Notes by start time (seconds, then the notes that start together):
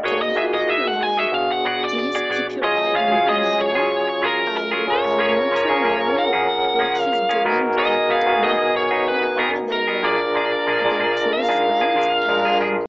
Already playing: D5
0.03 E1 A#3 D#4 F#4 G#4 C#5 D#5
0.21 D#5, muted clean electric guitar stroke
0.35 A#3 D#4 F#4 G#4 D#5 E5
0.53 E1 A#3 F#4 G#4 D#5
0.67 G#1 A#3 F#4 G#4 D#5 E5
0.86 F#5, muted clean electric guitar stroke
1.00 F#1 G#5, muted clean electric guitar stroke
1.17 A#3 F#4 G#4 D#5 E5
1.32 A#1 B3 D4 F#4 G#4 F5, muted clean electric guitar stroke
1.51 F#5, muted clean electric guitar stroke
1.64 A#1 B3 F#4 G#4 D5 F#5
1.83 D5, muted clean electric guitar stroke
1.97 F1, muted clean electric guitar stroke
2.15 B3 F#4 G#4 D5
2.29 A#1 B3 F#4 G#4 D5
2.47 muted clean electric guitar stroke
2.62 D#2 F3 F#3 G#3 C#4 F4 G#4 D#5
2.79 muted clean electric guitar stroke
2.94 D#2 F#3 C#4 F4 G#4 F5
3.11 F#3 C#4 F4 G#4
3.26 F#3 C#4 F4 G#4 D#5
3.43 muted clean electric guitar stroke
3.58 C#2 C#5, muted clean electric guitar stroke
3.75 F#3 C#4 F4 G#4
3.90 muted clean electric guitar stroke
4.08 muted clean electric guitar stroke
4.22 G#1 F#3 C#4 F4 G#4 A#4
4.40 muted clean electric guitar stroke
4.55 A#4, muted clean electric guitar stroke
4.72 F#3 C#4 F4 G#4
4.87 F#1 F3 A#3 C#4 F4 G#4 A4 A#4 C#5
4.95 A#4
5.04 muted clean electric guitar stroke
5.18 F3 A#3 C#4 G#4 C#5
5.36 muted clean electric guitar stroke
5.51 F#1 F3 A#3 C#4 G#4
5.69 F3 A#3 C#4 F4 G#4 A#4
5.83 F#2 F3 A#3 C#4 G#4
6.01 muted clean electric guitar stroke
6.15 F#5, muted clean electric guitar stroke
6.33 F2 F3 A#3 C#4 G#4 A#4
6.48 muted clean electric guitar stroke
6.65 muted clean electric guitar stroke
6.79 C#2 F3 A#3 C#4 G#4
6.97 F5, muted clean electric guitar stroke
7.12 muted clean electric guitar stroke
7.29 F3 A#3 C#4 G#4
7.44 G#1 D#3 F#3 G#3 B3 D#4 F#4 G#4 A#4
7.62 muted clean electric guitar stroke
7.77 F#3 B3 D#4 G#4 D#5
7.95 muted clean electric guitar stroke
8.09 G#1 F#3 B3 D#4 G#4 F5
8.26 F#3 B3 D#4 F#4 G#4 A#4
8.41 F#3 B3 D#4 G#4 D#5
8.59 muted clean electric guitar stroke
8.74 A#1 C#5, muted clean electric guitar stroke
8.91 F#3 B3 D#4 F#4 G#4 A#5
9.06 G#1 B4, muted clean electric guitar stroke
9.23 muted clean electric guitar stroke
9.37 F#1 F#3 B3 D#4 G#4 A#4
9.55 muted clean electric guitar stroke
9.70 A#4, muted clean electric guitar stroke
9.87 F#3 B3 D#4 G#4
10.02 A#1 F3 A#3 D4 F4 G#4 A#4 D5
10.20 muted clean electric guitar stroke
10.34 F3 A#3 D4 G#4 D5
10.66 A#1 F3 A#3 D4 G#4
10.84 F3 A#3 D4 F4 G#4 A#4
10.99 A#2 F3 A#3 D4 G#4
11.17 muted clean electric guitar stroke
11.32 F5, muted clean electric guitar stroke
11.49 G#2 F3 A#3 D4 F4 G#4 A#4
11.64 muted clean electric guitar stroke
11.81 F3 A#3 D4 G#4
11.96 F2 F3 A#3 D4 G#4
12.14 muted clean electric guitar stroke
12.28 A#1 F3 A#3 D4 F4 G#4 A#4, muted clean electric guitar stroke
12.45 F3 A#3 D4 G#4
12.60 A#1 F3 A#3 D4 G#4
12.77 muted clean electric guitar stroke